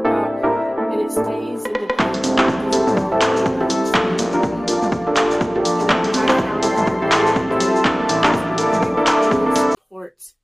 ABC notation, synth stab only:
X:1
M:4/4
L:1/16
Q:"Swing 16ths" 1/4=123
K:Aphr
V:1 name="Synth stab"
[A,,B,DEGA]2 z [A,,B,DEGB] z2 [A,B,DEGA]3 [A,,B,DEGA] [A,,B,DEGA]2 z4 | [CEGA]2 z [CEGc] z2 [CEGA]3 [CEGA]4 [CEGA]3 | [B,DFA]2 z [B,DFB] z2 [B,DFA]3 [B,DFA]4 [B,DFA]3 | [CEGA]2 z [CEGc] z2 [CEGA]3 [CEGA]4 [CEGA]3 |
[B,DEA]2 z [B,DEB] z2 [B,DEA]3 [B,DEA] [B,DEA]3 [B,DEA] [B,DEA]2 |]